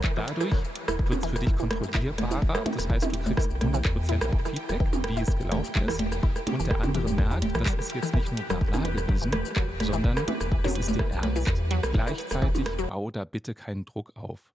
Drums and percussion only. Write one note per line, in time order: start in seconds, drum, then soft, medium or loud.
0.04 kick loud
0.04 clap loud
0.17 cross-stick soft
0.28 closed hi-hat medium
0.40 cross-stick soft
0.40 shaker medium
0.51 kick loud
0.51 cross-stick soft
0.64 shaker soft
0.76 closed hi-hat medium
0.88 cross-stick medium
0.88 shaker medium
0.99 kick loud
1.12 cross-stick soft
1.12 percussion blips medium
1.12 shaker soft
1.23 closed hi-hat loud
1.36 cross-stick soft
1.36 shaker medium
1.47 kick loud
1.60 shaker soft
1.71 cross-stick medium
1.71 closed hi-hat medium
1.71 percussion blips medium
1.83 shaker medium
1.94 kick loud
1.94 cross-stick soft
1.94 clap loud
2.18 cross-stick soft
2.18 closed hi-hat medium
2.18 percussion blips medium
2.31 shaker medium
2.42 kick loud
2.55 cross-stick medium
2.55 shaker soft
2.66 closed hi-hat medium
2.66 percussion blips medium
2.78 cross-stick soft
2.78 shaker medium
2.90 kick loud
3.02 cross-stick soft
3.02 percussion blips medium
3.02 shaker soft
3.14 closed hi-hat loud
3.26 percussion blips medium
3.26 shaker medium
3.37 kick loud
3.37 cross-stick medium
3.50 shaker soft
3.61 cross-stick soft
3.61 closed hi-hat loud
3.61 percussion blips medium
3.74 shaker medium
3.85 kick loud
3.85 cross-stick soft
3.85 clap loud
4.09 closed hi-hat medium
4.21 cross-stick medium
4.21 shaker medium
4.33 kick loud
4.45 cross-stick soft
4.45 shaker soft
4.56 closed hi-hat loud
4.69 cross-stick soft
4.69 shaker medium
4.80 kick loud
4.93 percussion blips medium
4.93 shaker soft
5.04 cross-stick medium
5.04 closed hi-hat loud
5.17 shaker soft
5.28 kick loud
5.28 cross-stick soft
5.40 shaker soft
5.52 cross-stick soft
5.52 closed hi-hat loud
5.52 percussion blips medium
5.64 shaker soft
5.75 kick loud
5.75 clap loud
5.88 cross-stick medium
5.99 closed hi-hat loud
5.99 percussion blips medium
6.12 cross-stick soft
6.12 shaker medium
6.23 kick loud
6.36 cross-stick soft
6.36 shaker soft
6.47 closed hi-hat loud
6.47 percussion blips medium
6.60 shaker medium
6.71 kick loud
6.71 cross-stick medium
6.83 percussion blips medium
6.83 shaker soft
6.94 closed hi-hat loud
7.07 percussion blips medium
7.07 shaker medium
7.18 kick loud
7.18 cross-stick soft
7.31 shaker soft
7.42 closed hi-hat loud
7.42 percussion blips medium
7.55 cross-stick medium
7.55 shaker medium
7.66 kick loud
7.66 clap loud
7.79 cross-stick soft
7.90 closed hi-hat medium
8.03 cross-stick soft
8.03 shaker medium
8.13 kick loud
8.13 cross-stick soft
8.26 shaker soft
8.37 closed hi-hat medium
8.50 cross-stick medium
8.50 shaker medium
8.61 kick loud
8.74 cross-stick soft
8.74 percussion blips medium
8.74 shaker soft
8.85 closed hi-hat medium
8.98 cross-stick soft
8.98 shaker soft
9.09 kick loud
9.21 shaker soft
9.32 cross-stick medium
9.32 closed hi-hat medium
9.32 percussion blips medium
9.45 shaker soft
9.56 kick loud
9.56 cross-stick soft
9.56 clap loud
9.80 cross-stick soft
9.80 closed hi-hat medium
9.80 percussion blips medium
9.93 shaker medium
10.04 kick loud
10.17 cross-stick medium
10.17 shaker soft
10.28 closed hi-hat medium
10.28 percussion blips medium
10.40 cross-stick soft
10.40 shaker medium
10.52 kick loud
10.64 cross-stick soft
10.64 percussion blips medium
10.64 shaker soft
10.75 closed hi-hat medium
10.88 percussion blips medium
10.88 shaker soft
10.99 kick loud
10.99 cross-stick medium
11.12 shaker soft
11.23 cross-stick soft
11.23 closed hi-hat medium
11.23 percussion blips medium
11.36 shaker medium
11.47 kick loud
11.47 cross-stick soft
11.47 clap medium
11.71 closed hi-hat medium
11.83 cross-stick medium
11.83 shaker medium
11.94 kick loud
12.07 cross-stick soft
12.07 shaker soft
12.18 closed hi-hat medium
12.31 cross-stick soft
12.31 shaker medium
12.42 kick loud
12.55 percussion blips medium
12.55 shaker soft
12.66 cross-stick medium
12.66 closed hi-hat medium
12.79 shaker medium